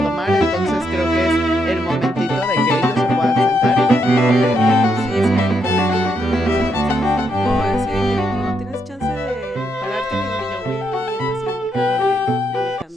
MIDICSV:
0, 0, Header, 1, 5, 480
1, 0, Start_track
1, 0, Key_signature, 1, "major"
1, 0, Tempo, 538117
1, 724, Time_signature, 2, 2, 24, 8
1, 5513, Tempo, 566572
1, 7913, Tempo, 541516
1, 11287, End_track
2, 0, Start_track
2, 0, Title_t, "Violin"
2, 0, Program_c, 0, 40
2, 2, Note_on_c, 0, 74, 61
2, 227, Note_off_c, 0, 74, 0
2, 238, Note_on_c, 0, 79, 77
2, 374, Note_on_c, 0, 76, 74
2, 387, Note_off_c, 0, 79, 0
2, 490, Note_on_c, 0, 78, 73
2, 504, Note_off_c, 0, 76, 0
2, 611, Note_on_c, 0, 74, 63
2, 624, Note_off_c, 0, 78, 0
2, 728, Note_off_c, 0, 74, 0
2, 732, Note_on_c, 0, 76, 77
2, 1671, Note_off_c, 0, 76, 0
2, 1930, Note_on_c, 0, 78, 78
2, 2163, Note_on_c, 0, 83, 90
2, 2176, Note_off_c, 0, 78, 0
2, 2409, Note_on_c, 0, 81, 76
2, 2423, Note_off_c, 0, 83, 0
2, 2641, Note_off_c, 0, 81, 0
2, 2646, Note_on_c, 0, 79, 92
2, 3489, Note_on_c, 0, 76, 83
2, 3502, Note_off_c, 0, 79, 0
2, 3595, Note_on_c, 0, 78, 97
2, 3608, Note_off_c, 0, 76, 0
2, 3722, Note_on_c, 0, 76, 85
2, 3736, Note_off_c, 0, 78, 0
2, 3829, Note_on_c, 0, 74, 92
2, 3843, Note_off_c, 0, 76, 0
2, 4067, Note_on_c, 0, 79, 97
2, 4080, Note_off_c, 0, 74, 0
2, 4318, Note_on_c, 0, 78, 80
2, 4331, Note_off_c, 0, 79, 0
2, 4555, Note_off_c, 0, 78, 0
2, 4799, Note_on_c, 0, 76, 82
2, 4870, Note_off_c, 0, 76, 0
2, 5038, Note_on_c, 0, 81, 99
2, 5269, Note_off_c, 0, 81, 0
2, 5276, Note_on_c, 0, 78, 82
2, 5509, Note_off_c, 0, 78, 0
2, 5748, Note_on_c, 0, 76, 83
2, 5970, Note_off_c, 0, 76, 0
2, 5989, Note_on_c, 0, 81, 92
2, 6037, Note_off_c, 0, 81, 0
2, 6121, Note_on_c, 0, 78, 78
2, 6166, Note_off_c, 0, 78, 0
2, 6237, Note_on_c, 0, 79, 77
2, 6351, Note_off_c, 0, 79, 0
2, 6362, Note_on_c, 0, 78, 77
2, 6408, Note_off_c, 0, 78, 0
2, 6473, Note_on_c, 0, 79, 71
2, 6947, Note_off_c, 0, 79, 0
2, 7676, Note_on_c, 0, 74, 50
2, 7744, Note_off_c, 0, 74, 0
2, 7909, Note_on_c, 0, 79, 65
2, 8030, Note_off_c, 0, 79, 0
2, 8047, Note_on_c, 0, 76, 56
2, 8144, Note_off_c, 0, 76, 0
2, 8149, Note_on_c, 0, 78, 54
2, 8199, Note_off_c, 0, 78, 0
2, 8278, Note_on_c, 0, 74, 52
2, 8326, Note_off_c, 0, 74, 0
2, 8389, Note_on_c, 0, 76, 60
2, 9509, Note_on_c, 0, 79, 63
2, 9522, Note_off_c, 0, 76, 0
2, 9610, Note_off_c, 0, 79, 0
2, 9615, Note_on_c, 0, 78, 68
2, 9746, Note_on_c, 0, 81, 63
2, 9759, Note_off_c, 0, 78, 0
2, 9845, Note_off_c, 0, 81, 0
2, 9850, Note_on_c, 0, 83, 75
2, 9921, Note_off_c, 0, 83, 0
2, 10101, Note_on_c, 0, 81, 57
2, 10171, Note_off_c, 0, 81, 0
2, 10340, Note_on_c, 0, 79, 80
2, 11258, Note_off_c, 0, 79, 0
2, 11287, End_track
3, 0, Start_track
3, 0, Title_t, "Violin"
3, 0, Program_c, 1, 40
3, 232, Note_on_c, 1, 67, 74
3, 361, Note_on_c, 1, 64, 66
3, 374, Note_off_c, 1, 67, 0
3, 479, Note_on_c, 1, 66, 65
3, 492, Note_off_c, 1, 64, 0
3, 596, Note_on_c, 1, 62, 59
3, 609, Note_off_c, 1, 66, 0
3, 713, Note_on_c, 1, 64, 74
3, 726, Note_off_c, 1, 62, 0
3, 1680, Note_off_c, 1, 64, 0
3, 1686, Note_on_c, 1, 69, 72
3, 1734, Note_off_c, 1, 69, 0
3, 1812, Note_on_c, 1, 66, 49
3, 1858, Note_off_c, 1, 66, 0
3, 1927, Note_on_c, 1, 62, 61
3, 1974, Note_off_c, 1, 62, 0
3, 2041, Note_on_c, 1, 69, 69
3, 2090, Note_off_c, 1, 69, 0
3, 2288, Note_on_c, 1, 62, 69
3, 2335, Note_off_c, 1, 62, 0
3, 2405, Note_on_c, 1, 69, 80
3, 2453, Note_off_c, 1, 69, 0
3, 2518, Note_on_c, 1, 66, 69
3, 2567, Note_off_c, 1, 66, 0
3, 2639, Note_on_c, 1, 67, 68
3, 2687, Note_off_c, 1, 67, 0
3, 2765, Note_on_c, 1, 62, 55
3, 2811, Note_off_c, 1, 62, 0
3, 2882, Note_on_c, 1, 59, 69
3, 2928, Note_off_c, 1, 59, 0
3, 2998, Note_on_c, 1, 67, 87
3, 3046, Note_off_c, 1, 67, 0
3, 3238, Note_on_c, 1, 59, 64
3, 3286, Note_off_c, 1, 59, 0
3, 3353, Note_on_c, 1, 67, 74
3, 3402, Note_off_c, 1, 67, 0
3, 3478, Note_on_c, 1, 62, 69
3, 3526, Note_off_c, 1, 62, 0
3, 3602, Note_on_c, 1, 67, 65
3, 3722, Note_on_c, 1, 71, 59
3, 3736, Note_off_c, 1, 67, 0
3, 3838, Note_on_c, 1, 67, 71
3, 3851, Note_off_c, 1, 71, 0
3, 3952, Note_on_c, 1, 71, 61
3, 3965, Note_off_c, 1, 67, 0
3, 4071, Note_off_c, 1, 71, 0
3, 4076, Note_on_c, 1, 66, 62
3, 4190, Note_on_c, 1, 69, 64
3, 4204, Note_off_c, 1, 66, 0
3, 4312, Note_on_c, 1, 66, 61
3, 4325, Note_off_c, 1, 69, 0
3, 4430, Note_on_c, 1, 69, 59
3, 4443, Note_off_c, 1, 66, 0
3, 4546, Note_off_c, 1, 69, 0
3, 4551, Note_on_c, 1, 67, 64
3, 4671, Note_on_c, 1, 64, 60
3, 4685, Note_off_c, 1, 67, 0
3, 4784, Note_on_c, 1, 67, 63
3, 4797, Note_off_c, 1, 64, 0
3, 4910, Note_on_c, 1, 64, 58
3, 4923, Note_off_c, 1, 67, 0
3, 5025, Note_off_c, 1, 64, 0
3, 5030, Note_on_c, 1, 69, 63
3, 5156, Note_on_c, 1, 66, 64
3, 5170, Note_off_c, 1, 69, 0
3, 5284, Note_on_c, 1, 69, 56
3, 5297, Note_off_c, 1, 66, 0
3, 5396, Note_on_c, 1, 66, 60
3, 5409, Note_off_c, 1, 69, 0
3, 5514, Note_off_c, 1, 66, 0
3, 5517, Note_on_c, 1, 67, 59
3, 5639, Note_on_c, 1, 64, 56
3, 5652, Note_off_c, 1, 67, 0
3, 5750, Note_on_c, 1, 67, 57
3, 5763, Note_off_c, 1, 64, 0
3, 5866, Note_on_c, 1, 64, 50
3, 5879, Note_off_c, 1, 67, 0
3, 5982, Note_off_c, 1, 64, 0
3, 5987, Note_on_c, 1, 66, 58
3, 6106, Note_on_c, 1, 69, 57
3, 6119, Note_off_c, 1, 66, 0
3, 6228, Note_on_c, 1, 66, 52
3, 6241, Note_off_c, 1, 69, 0
3, 6352, Note_on_c, 1, 69, 46
3, 6365, Note_off_c, 1, 66, 0
3, 6468, Note_off_c, 1, 69, 0
3, 6474, Note_on_c, 1, 67, 49
3, 6588, Note_on_c, 1, 71, 51
3, 6601, Note_off_c, 1, 67, 0
3, 6716, Note_on_c, 1, 67, 52
3, 6728, Note_off_c, 1, 71, 0
3, 6832, Note_on_c, 1, 71, 49
3, 6845, Note_off_c, 1, 67, 0
3, 6952, Note_off_c, 1, 71, 0
3, 6958, Note_on_c, 1, 67, 70
3, 7204, Note_on_c, 1, 66, 61
3, 7217, Note_off_c, 1, 67, 0
3, 7445, Note_off_c, 1, 66, 0
3, 7682, Note_on_c, 1, 71, 47
3, 7855, Note_off_c, 1, 71, 0
3, 8166, Note_on_c, 1, 71, 46
3, 8343, Note_off_c, 1, 71, 0
3, 8645, Note_on_c, 1, 67, 48
3, 8826, Note_off_c, 1, 67, 0
3, 9130, Note_on_c, 1, 67, 51
3, 9311, Note_off_c, 1, 67, 0
3, 9616, Note_on_c, 1, 66, 62
3, 9794, Note_off_c, 1, 66, 0
3, 10088, Note_on_c, 1, 66, 59
3, 10270, Note_off_c, 1, 66, 0
3, 10573, Note_on_c, 1, 67, 64
3, 10747, Note_off_c, 1, 67, 0
3, 11043, Note_on_c, 1, 67, 56
3, 11215, Note_off_c, 1, 67, 0
3, 11287, End_track
4, 0, Start_track
4, 0, Title_t, "Viola"
4, 0, Program_c, 2, 41
4, 0, Note_on_c, 2, 62, 55
4, 220, Note_off_c, 2, 62, 0
4, 239, Note_on_c, 2, 67, 61
4, 288, Note_off_c, 2, 67, 0
4, 362, Note_on_c, 2, 64, 59
4, 410, Note_off_c, 2, 64, 0
4, 483, Note_on_c, 2, 66, 67
4, 607, Note_on_c, 2, 62, 57
4, 620, Note_off_c, 2, 66, 0
4, 729, Note_on_c, 2, 64, 70
4, 742, Note_off_c, 2, 62, 0
4, 1681, Note_off_c, 2, 64, 0
4, 1686, Note_on_c, 2, 62, 66
4, 1734, Note_off_c, 2, 62, 0
4, 1807, Note_on_c, 2, 60, 54
4, 1854, Note_off_c, 2, 60, 0
4, 1923, Note_on_c, 2, 57, 43
4, 1971, Note_off_c, 2, 57, 0
4, 2050, Note_on_c, 2, 62, 69
4, 2097, Note_off_c, 2, 62, 0
4, 2285, Note_on_c, 2, 57, 60
4, 2333, Note_off_c, 2, 57, 0
4, 2406, Note_on_c, 2, 62, 89
4, 2453, Note_off_c, 2, 62, 0
4, 2523, Note_on_c, 2, 60, 60
4, 2570, Note_off_c, 2, 60, 0
4, 2640, Note_on_c, 2, 62, 71
4, 2687, Note_off_c, 2, 62, 0
4, 2761, Note_on_c, 2, 59, 55
4, 2808, Note_off_c, 2, 59, 0
4, 2880, Note_on_c, 2, 55, 49
4, 2927, Note_off_c, 2, 55, 0
4, 2997, Note_on_c, 2, 62, 79
4, 3045, Note_off_c, 2, 62, 0
4, 3242, Note_on_c, 2, 55, 65
4, 3289, Note_off_c, 2, 55, 0
4, 3357, Note_on_c, 2, 62, 91
4, 3405, Note_off_c, 2, 62, 0
4, 3470, Note_on_c, 2, 59, 65
4, 3518, Note_off_c, 2, 59, 0
4, 3595, Note_on_c, 2, 59, 63
4, 3712, Note_on_c, 2, 62, 65
4, 3725, Note_off_c, 2, 59, 0
4, 3828, Note_on_c, 2, 59, 65
4, 3841, Note_off_c, 2, 62, 0
4, 3948, Note_on_c, 2, 62, 60
4, 3962, Note_off_c, 2, 59, 0
4, 4062, Note_off_c, 2, 62, 0
4, 4068, Note_on_c, 2, 57, 57
4, 4182, Note_on_c, 2, 60, 61
4, 4196, Note_off_c, 2, 57, 0
4, 4308, Note_on_c, 2, 57, 62
4, 4321, Note_off_c, 2, 60, 0
4, 4431, Note_on_c, 2, 60, 54
4, 4444, Note_off_c, 2, 57, 0
4, 4546, Note_off_c, 2, 60, 0
4, 4551, Note_on_c, 2, 55, 68
4, 4675, Note_on_c, 2, 59, 61
4, 4688, Note_off_c, 2, 55, 0
4, 4795, Note_on_c, 2, 55, 62
4, 4809, Note_off_c, 2, 59, 0
4, 4914, Note_on_c, 2, 59, 57
4, 4927, Note_off_c, 2, 55, 0
4, 5025, Note_off_c, 2, 59, 0
4, 5031, Note_on_c, 2, 66, 58
4, 5154, Note_on_c, 2, 62, 54
4, 5167, Note_off_c, 2, 66, 0
4, 5278, Note_on_c, 2, 66, 60
4, 5291, Note_off_c, 2, 62, 0
4, 5399, Note_on_c, 2, 62, 55
4, 5412, Note_off_c, 2, 66, 0
4, 5512, Note_off_c, 2, 62, 0
4, 5517, Note_on_c, 2, 55, 59
4, 5634, Note_on_c, 2, 59, 54
4, 5647, Note_off_c, 2, 55, 0
4, 5747, Note_on_c, 2, 55, 58
4, 5760, Note_off_c, 2, 59, 0
4, 5868, Note_on_c, 2, 59, 52
4, 5881, Note_off_c, 2, 55, 0
4, 5985, Note_off_c, 2, 59, 0
4, 5990, Note_on_c, 2, 62, 49
4, 6108, Note_on_c, 2, 60, 52
4, 6121, Note_off_c, 2, 62, 0
4, 6221, Note_on_c, 2, 62, 53
4, 6234, Note_off_c, 2, 60, 0
4, 6345, Note_on_c, 2, 60, 50
4, 6358, Note_off_c, 2, 62, 0
4, 6458, Note_off_c, 2, 60, 0
4, 6463, Note_on_c, 2, 62, 53
4, 6588, Note_on_c, 2, 59, 51
4, 6601, Note_off_c, 2, 62, 0
4, 6706, Note_on_c, 2, 62, 51
4, 6718, Note_off_c, 2, 59, 0
4, 6827, Note_on_c, 2, 59, 51
4, 6840, Note_off_c, 2, 62, 0
4, 6944, Note_off_c, 2, 59, 0
4, 6949, Note_on_c, 2, 62, 44
4, 7067, Note_on_c, 2, 59, 47
4, 7080, Note_off_c, 2, 62, 0
4, 7195, Note_on_c, 2, 62, 48
4, 7207, Note_off_c, 2, 59, 0
4, 7318, Note_on_c, 2, 59, 50
4, 7331, Note_off_c, 2, 62, 0
4, 7441, Note_off_c, 2, 59, 0
4, 7911, Note_on_c, 2, 71, 45
4, 8395, Note_on_c, 2, 72, 56
4, 8409, Note_off_c, 2, 71, 0
4, 9363, Note_off_c, 2, 72, 0
4, 9368, Note_on_c, 2, 69, 60
4, 10313, Note_off_c, 2, 69, 0
4, 10329, Note_on_c, 2, 71, 69
4, 10563, Note_off_c, 2, 71, 0
4, 10567, Note_on_c, 2, 67, 54
4, 10793, Note_off_c, 2, 67, 0
4, 10798, Note_on_c, 2, 69, 50
4, 10869, Note_off_c, 2, 69, 0
4, 11034, Note_on_c, 2, 71, 60
4, 11266, Note_off_c, 2, 71, 0
4, 11287, End_track
5, 0, Start_track
5, 0, Title_t, "Cello"
5, 0, Program_c, 3, 42
5, 244, Note_on_c, 3, 43, 73
5, 292, Note_off_c, 3, 43, 0
5, 363, Note_on_c, 3, 40, 59
5, 411, Note_off_c, 3, 40, 0
5, 481, Note_on_c, 3, 42, 66
5, 600, Note_off_c, 3, 42, 0
5, 605, Note_on_c, 3, 38, 59
5, 653, Note_off_c, 3, 38, 0
5, 723, Note_on_c, 3, 40, 68
5, 1666, Note_off_c, 3, 40, 0
5, 1688, Note_on_c, 3, 48, 77
5, 1735, Note_off_c, 3, 48, 0
5, 1804, Note_on_c, 3, 48, 48
5, 1852, Note_off_c, 3, 48, 0
5, 1924, Note_on_c, 3, 48, 54
5, 1972, Note_off_c, 3, 48, 0
5, 2044, Note_on_c, 3, 48, 79
5, 2092, Note_off_c, 3, 48, 0
5, 2285, Note_on_c, 3, 48, 61
5, 2333, Note_off_c, 3, 48, 0
5, 2403, Note_on_c, 3, 48, 76
5, 2450, Note_off_c, 3, 48, 0
5, 2520, Note_on_c, 3, 48, 60
5, 2568, Note_off_c, 3, 48, 0
5, 2637, Note_on_c, 3, 47, 81
5, 2685, Note_off_c, 3, 47, 0
5, 2752, Note_on_c, 3, 47, 58
5, 2801, Note_off_c, 3, 47, 0
5, 2871, Note_on_c, 3, 47, 58
5, 2920, Note_off_c, 3, 47, 0
5, 2991, Note_on_c, 3, 47, 91
5, 3040, Note_off_c, 3, 47, 0
5, 3240, Note_on_c, 3, 47, 66
5, 3288, Note_off_c, 3, 47, 0
5, 3354, Note_on_c, 3, 47, 81
5, 3403, Note_off_c, 3, 47, 0
5, 3476, Note_on_c, 3, 47, 67
5, 3524, Note_off_c, 3, 47, 0
5, 3592, Note_on_c, 3, 47, 82
5, 4013, Note_off_c, 3, 47, 0
5, 4070, Note_on_c, 3, 45, 74
5, 4494, Note_off_c, 3, 45, 0
5, 4554, Note_on_c, 3, 43, 87
5, 4977, Note_off_c, 3, 43, 0
5, 5035, Note_on_c, 3, 42, 73
5, 5456, Note_off_c, 3, 42, 0
5, 5512, Note_on_c, 3, 40, 78
5, 5929, Note_off_c, 3, 40, 0
5, 5983, Note_on_c, 3, 38, 72
5, 6411, Note_off_c, 3, 38, 0
5, 6466, Note_on_c, 3, 43, 61
5, 6896, Note_off_c, 3, 43, 0
5, 6956, Note_on_c, 3, 43, 60
5, 7387, Note_off_c, 3, 43, 0
5, 7443, Note_on_c, 3, 43, 58
5, 7815, Note_off_c, 3, 43, 0
5, 7910, Note_on_c, 3, 38, 53
5, 8296, Note_off_c, 3, 38, 0
5, 8392, Note_on_c, 3, 48, 56
5, 8781, Note_off_c, 3, 48, 0
5, 8887, Note_on_c, 3, 43, 59
5, 9272, Note_off_c, 3, 43, 0
5, 9367, Note_on_c, 3, 48, 66
5, 9750, Note_off_c, 3, 48, 0
5, 9850, Note_on_c, 3, 48, 67
5, 10232, Note_off_c, 3, 48, 0
5, 10335, Note_on_c, 3, 47, 70
5, 10707, Note_off_c, 3, 47, 0
5, 10804, Note_on_c, 3, 47, 72
5, 11175, Note_off_c, 3, 47, 0
5, 11287, End_track
0, 0, End_of_file